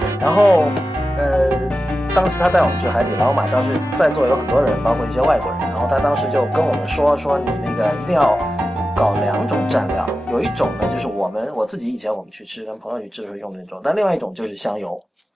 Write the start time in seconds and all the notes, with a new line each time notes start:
Already playing: F3 F4 F5
0.01 G#2 D4 F4, high conga, low timbale, low agogo
0.20 F#3 D#4 F#4 F#5, high conga, low agogo
0.39 high conga, low agogo
0.58 C3 A#3 C4 F#4 C5, high conga
0.76 high conga, low timbale, low agogo
0.94 C2 D#3 D#4 D#5, high conga, low agogo
1.14 high conga
1.32 F#3 F#4 F#5, high conga
1.51 A#1, high conga, low timbale, low agogo
1.70 D3 D4 D5, high conga
1.88 D3 D4 D5, high conga, low agogo
2.07 A#3 G4, high conga
2.25 F3 A#3 F4 F5, high conga, low timbale, low agogo
2.44 F2 D3 D4 D5
2.63 A#3 F4, high conga, low conga, low agogo
2.82 F3 D4 F4 F5, high conga
3.00 G#2 D4 F4, high conga, low timbale, low agogo
3.18 F#3 F#4 F#5, high conga, low agogo
3.38 F#3 D#4, high conga, low agogo
3.56 C3 C4 C5, high conga
3.74 F#3 D4, high conga, high timbale, low agogo
3.92 D#2 D#3 D#4 D#5, high conga, high timbale, low agogo
4.11 C4 D#4, high conga, high timbale
4.29 F#3 F#4 F#5, high conga, low timbale
4.48 A#1, high conga, low timbale, low agogo
4.67 D3 D4 D5, high conga, low timbale
4.86 D3 D4 D5, high conga, low agogo
5.06 high conga
5.22 F3 D5 F5, high conga, low timbale, low agogo
5.26 F4 F5
5.41 F2 A5 C6
5.59 A#3 A#4 F5 A#5, high conga, low conga, low agogo
5.77 F5 A5, high conga, low conga
5.98 G#2 D4 D5 D6, high conga, low timbale, low agogo
6.14 F#3 F#4 D#5 G#5, high conga, low agogo
6.18 F#5
6.35 high conga, low agogo
6.52 C3 C4 C5 D#5 F#5, high conga
6.73 high conga, low timbale, low agogo
6.91 D#2 D#3 D#4 D#5, high conga, low agogo
7.12 high conga
7.29 F#3 F#4 F#5, high conga
7.47 A#1, high conga, low timbale, low agogo
7.66 D4 D5 D6, high conga
7.84 D3 D4 D5, high conga, low agogo
8.05 high conga
8.20 F3 F4 D5 F5, high conga, low timbale, low agogo
8.39 F2 A5 C6
8.59 A#3 A#4 F5 A#5, high conga, low conga, low agogo
8.76 F5 A5, high conga, low conga
8.96 G#2 D4 D5 D6, high conga, low timbale, low agogo
9.14 F#3 F#4 D#5 F#5 G#5, high conga, low agogo
9.34 high conga, high timbale, low agogo
9.45 G#5
9.52 C3 C4 C5 D#5 F#5, high timbale
9.70 high conga, low agogo
9.89 D#2 D#3 D#4 D#5, high conga, low timbale, low agogo
10.07 high conga, low timbale
10.26 F#3 F#4 F#5, high conga
10.44 A#1, high conga, low agogo
10.63 D4 D5 D6, high conga, low timbale
10.81 A#1 A#3 F4 A#4 D5 F5 A#5, low conga, low timbale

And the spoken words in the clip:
然后呃，当时他带我们去海底捞嘛，当时在座有很多人，包括一些外国人。然后他当时就跟我们说说，你那个一定要搞两种蘸料，有一种呢就是我们我自己以前我们去吃跟朋友去吃的时候用的那种，但另外一种就是香油。